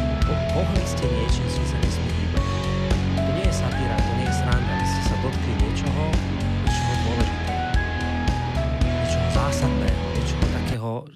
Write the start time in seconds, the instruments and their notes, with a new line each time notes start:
Already playing: fingered electric bass C#2, distorted electric guitar E2 B2 E3, soft synth lead E5
0.21 fingered electric bass E1, distorted electric guitar E2 B2 E3, soft synth lead E5, kick, ride
0.49 fingered electric bass E1, ride
0.76 fingered electric bass E1, soft synth lead C#5, kick, snare, ride
1.02 fingered electric bass C#2, soft synth lead B4, ride
1.29 fingered electric bass E1, kick, ride
1.56 fingered electric bass C#2, ride
1.83 fingered electric bass E1, kick, snare, ride
2.09 fingered electric bass E1, ride
2.36 fingered electric bass F#1, distorted electric guitar F#2 C#3 F#3, soft synth lead C#5, kick, crash
2.64 fingered electric bass F#1, ride
2.90 fingered electric bass F#1, kick, snare, ride
3.17 soft synth lead E5, ride
3.44 fingered electric bass F#1, soft synth lead E5, kick, ride
3.71 fingered electric bass F#1, soft synth lead G#5, ride
3.98 fingered electric bass F#1, kick, snare, ride
4.26 fingered electric bass E2, soft synth lead F#5, snare, ride
4.51 fingered electric bass F#1, distorted electric guitar F#2 C#3 F#3, soft synth lead A5, kick, ride
4.79 fingered electric bass F#1, ride
5.06 fingered electric bass F#1, kick, snare, ride
5.33 fingered electric bass E2, ride
5.59 fingered electric bass F#1, kick, ride
5.86 fingered electric bass E1, ride
6.13 fingered electric bass F#1, kick, snare, ride
6.40 fingered electric bass F#1, ride
6.66 fingered electric bass E1, distorted electric guitar E2 B2 E3, soft synth lead G#5, kick, crash
6.94 fingered electric bass E1, ride
7.20 fingered electric bass E1, kick, snare, ride
7.47 soft synth lead F#5, ride
7.74 fingered electric bass E1, soft synth lead G#5, kick, ride
8.01 fingered electric bass E1, ride
8.28 fingered electric bass E1, kick, snare, ride
8.55 fingered electric bass C#2, soft synth lead E5, snare, ride
8.80 fingered electric bass E1, distorted electric guitar E2 B2 E3, soft synth lead E5, kick, ride
9.09 fingered electric bass E1, ride
9.35 fingered electric bass E1, soft synth lead C#5, kick, snare, ride
9.62 fingered electric bass C#2, soft synth lead B4, ride
9.88 fingered electric bass E1, kick, ride
10.15 fingered electric bass C#2, ride
10.42 fingered electric bass E1, kick, snare, ride
10.68 fingered electric bass G#1, ride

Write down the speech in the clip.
po, pohli ste niečím, s čím sa nesmie hýbať. To nie je satíra, to nie je sranda. Vy ste sa dotkli niečoho, niečoho dôležitého. Niečoho zásadného, niečoho takého,